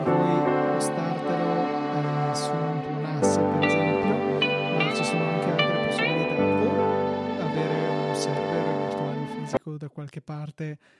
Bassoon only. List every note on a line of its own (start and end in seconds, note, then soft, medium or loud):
0.06 0.94 D3 medium
1.25 2.00 D3 medium
2.04 2.79 D3 medium
3.22 4.37 G2 medium
4.41 5.16 G2 medium
5.19 5.94 G2 medium
5.98 6.39 D2 medium
6.38 7.25 G2 medium
7.57 8.32 G2 medium
8.35 9.10 G2 medium
9.54 9.57 C3 medium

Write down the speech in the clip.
vuoi ostartelo eh, su un tuo NAS, per esempio, ma ci sono anche altre possibilità. O avere un server virtuale o fisico da qualche parte